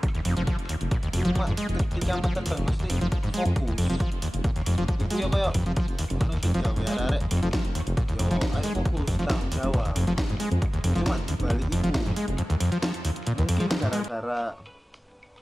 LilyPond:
<<
  \new Staff \with { instrumentName = "Acid bass" } { \clef bass \time 4/4 \key f \minor \tempo 4 = 136 f,16 ees,16 f,16 f16 f16 r16 ees,16 r16 bes,16 ees,16 f,16 f16 f16 aes,16 aes16 r16 | f,16 ees,16 f,16 f16 f16 r16 ees,16 r16 bes,16 ees,16 f,16 f16 f16 aes,16 aes16 r16 | f,16 ees,16 f,16 f16 f16 r16 ees,16 r16 bes,16 ees,16 f,16 f16 f16 aes,16 aes16 r16 | f,16 ees,16 f,16 f16 f16 r16 ees,16 r16 bes,16 ees,16 f,16 f16 f16 aes,16 aes16 r16 |
f,16 ees,16 f,16 f16 f16 r16 ees,16 r16 bes,16 ees,16 f,16 f16 f16 aes,16 aes16 r16 | f,16 ees,16 f,16 f16 f16 r16 ees,16 r16 bes,16 ees,16 f,16 f16 f16 aes,16 aes16 r16 | f,16 ees,16 f,16 f16 f16 r16 ees,16 r16 bes,16 ees,16 f,16 f16 f16 aes,16 aes16 r16 | f,16 ees,16 f,16 f16 f16 r16 ees,16 r16 bes,16 ees,16 f,16 f16 f16 aes,16 aes16 r16 | }
  \new Staff \with { instrumentName = "Detuned saw bass" } { \clef bass \time 4/4 \key f \minor r8 f,,16 f,,16 r16 f,,16 r16 f,,16 r8 f,,16 f,,16 r16 f,16 r16 f,,16 | r8 f,,16 f,,16 r16 f,,16 r16 f,,16 r8 f,,16 f,,16 r16 f,,16 r16 f,16 | r8 f,,16 f,,16 r16 f,,16 r16 f,,16 r8 f,,16 f,,16 r16 f,16 r16 f,,16 | r8 f,,16 f,,16 r16 f,,16 r16 f,,16 r8 f,,16 f,,16 r16 f,16 r16 f,,16 |
r8 f,,16 f,,16 r16 f,,16 r16 f,,16 r8 f,,16 f,,16 r16 f,16 r16 f,,16 | r8 f,,16 f,,16 r16 f,,16 r16 f,,16 r8 f,,16 f,,16 r16 f,,16 r16 f,16 | r8 f,,16 f,,16 r16 f,,16 r16 f,,16 r8 f,,16 f,,16 r16 f,16 r16 f,,16 | r1 | }
  \new DrumStaff \with { instrumentName = "Drums" } \drummode { \time 4/4 <hh bd>16 hh16 hho16 hh16 <hh bd>16 hh16 hho16 hh16 <hh bd>16 hh16 hho16 hh16 <hh bd>16 hh16 hho16 hh16 | <hh bd>16 hh16 <hho bd>16 hh16 <hh bd>16 hh16 hho16 hh16 <hh bd>16 hh16 hho16 hh16 <hh bd>16 hh16 hho16 hh16 | <hh bd>16 hh16 hho16 hh16 <hh bd>16 hh16 hho16 hh16 <hh bd>16 hh16 hho16 hh16 <hh bd>16 hh16 hho16 hh16 | <hh bd>16 hh16 <hho bd>16 hh16 <hh bd>16 hh16 hho16 hh16 <hh bd>16 hh16 hho16 hh16 <hh bd>16 hh16 hho16 hh16 |
<hh bd>16 hh16 hho16 hh16 <hh bd sn>16 hh16 hho16 hh16 <hh bd>16 hh16 hho16 hh16 <hh bd sn>16 hh16 hho16 hh16 | <hh bd>16 hh16 <hho bd>16 hh16 <hh bd sn>16 hh16 hho16 hh16 <hh bd>16 hh16 hho16 hh16 <hh bd sn>16 hh16 hho16 hh16 | <hh bd>16 hh16 hho16 hh16 <hh bd sn>16 hh16 hho16 hh16 <hh bd>16 hh16 hho16 hh16 <hh bd sn>16 hh16 hho16 hh16 | hh16 hh16 hho16 hh16 <hh sn>16 hh16 hho16 hh16 hh16 hh16 hho16 hh16 <hh sn>16 hh16 hho16 hh16 | }
>>